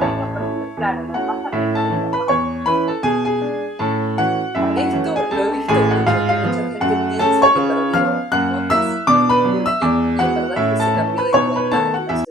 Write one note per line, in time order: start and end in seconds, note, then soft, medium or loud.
0.01 0.33 A1 medium
0.01 0.34 A2 medium
0.01 1.34 C#5 medium
0.01 1.34 E5 soft
0.01 1.38 A5 medium
0.39 0.60 A3 soft
0.39 0.61 C#4 soft
0.39 0.61 E4 soft
0.77 1.09 E2 soft
0.77 1.10 E3 soft
1.14 1.35 A3 soft
1.14 1.36 C#4 soft
1.14 1.36 E4 soft
1.14 1.51 F#4 medium
1.14 1.53 F#5 medium
1.53 1.85 A2 medium
1.53 1.75 C#4 soft
1.53 1.74 E4 medium
1.53 1.75 E5 medium
1.75 2.11 A4 medium
1.75 2.13 A5 medium
1.90 2.11 E3 medium
1.90 2.12 C#4 soft
1.90 2.12 E4 soft
2.13 2.28 B4 medium
2.13 2.28 B5 medium
2.28 2.61 E2 medium
2.28 2.64 C#5 medium
2.28 2.66 C#6 loud
2.66 2.87 E3 medium
2.66 2.88 C#4 medium
2.66 2.88 E4 medium
2.66 2.88 B4 medium
2.66 2.89 B5 loud
2.88 3.03 A4 medium
2.88 3.04 A5 medium
3.03 3.36 B2 medium
3.03 3.25 G#4 medium
3.03 3.23 G#5 loud
3.25 3.76 G#4 medium
3.25 3.79 G#5 medium
3.41 3.62 G#3 soft
3.41 3.63 D4 soft
3.79 4.12 A2 medium
3.79 4.02 C#4 soft
3.79 4.16 A4 medium
3.79 4.17 A5 medium
4.18 4.39 E3 medium
4.18 4.39 A3 soft
4.18 4.39 C#4 soft
4.18 4.54 F#4 medium
4.18 4.56 F#5 loud
4.55 4.88 F#2 medium
4.55 4.77 A3 medium
4.55 4.77 E4 medium
4.55 4.78 E5 medium
4.77 5.14 F#4 medium
4.77 5.15 F#5 medium
4.93 5.14 E3 medium
4.93 5.14 A3 medium
4.93 5.14 C#4 medium
5.16 5.31 G#4 medium
5.16 5.31 G#5 medium
5.31 5.63 C#2 medium
5.31 5.67 A4 medium
5.31 5.69 A5 medium
5.68 5.99 A1 medium
5.68 5.99 A2 loud
5.68 5.90 G#4 medium
5.68 5.91 G#5 loud
5.91 6.06 F#4 medium
5.91 6.06 F#5 medium
6.07 6.39 G#2 loud
6.07 6.28 F4 medium
6.07 6.27 F5 loud
6.29 6.79 F4 medium
6.29 6.82 F5 loud
6.43 6.64 F3 medium
6.43 6.65 B3 medium
6.80 7.13 F#2 medium
6.80 7.03 A3 medium
6.80 7.17 F#4 medium
6.80 7.19 F#5 loud
7.19 7.40 C#3 medium
7.19 7.41 A3 medium
7.19 7.41 C#4 medium
7.19 7.41 A4 loud
7.19 7.42 A5 loud
7.42 7.92 C#5 medium
7.42 7.95 C#6 loud
7.55 7.88 C#3 loud
7.55 7.78 F4 medium
7.93 8.14 F3 medium
7.93 8.15 B3 medium
7.93 8.15 C#4 medium
7.93 8.30 F5 medium
7.93 8.32 F6 loud
8.32 8.64 F#2 medium
8.32 8.54 A#3 medium
8.32 8.68 F#5 medium
8.32 8.70 F#6 loud
8.70 8.91 F#3 medium
8.70 8.91 A#3 medium
8.70 8.92 E4 medium
8.70 9.06 E5 loud
8.70 9.08 E6 loud
9.07 9.40 B2 loud
9.07 9.30 D4 medium
9.07 9.29 D5 medium
9.07 9.30 D6 loud
9.29 9.66 B4 medium
9.29 9.68 B5 loud
9.44 9.65 F#3 medium
9.44 9.66 B3 medium
9.44 9.66 D4 medium
9.66 9.82 E5 medium
9.66 9.82 E6 loud
9.81 10.14 E2 loud
9.81 10.04 G#3 medium
9.81 10.18 D5 medium
9.81 10.20 D6 medium
10.19 10.40 E3 medium
10.19 10.41 G#3 medium
10.19 10.41 B3 medium
10.19 10.56 F#4 medium
10.19 10.58 F#5 loud
10.56 10.89 A2 medium
10.56 10.79 C#4 medium
10.56 10.79 E4 medium
10.56 10.80 E5 medium
10.80 11.16 A4 medium
10.80 11.18 A5 loud
10.95 11.16 E3 soft
10.95 11.16 A3 medium
10.95 11.17 C#4 medium
11.18 11.33 B4 medium
11.18 11.34 B5 medium
11.33 11.66 B2 medium
11.33 11.55 D#4 medium
11.33 11.55 C#5 medium
11.33 11.56 C#6 loud
11.56 11.71 B4 medium
11.56 11.71 B5 medium
11.72 11.92 D#3 medium
11.72 11.93 A3 medium
11.72 11.93 B3 medium
11.72 11.93 A4 medium
11.72 11.94 A5 loud
11.94 12.09 F#4 medium
11.94 12.09 F#5 medium
12.09 12.25 E2 medium
12.09 12.25 E4 medium
12.09 12.25 E5 medium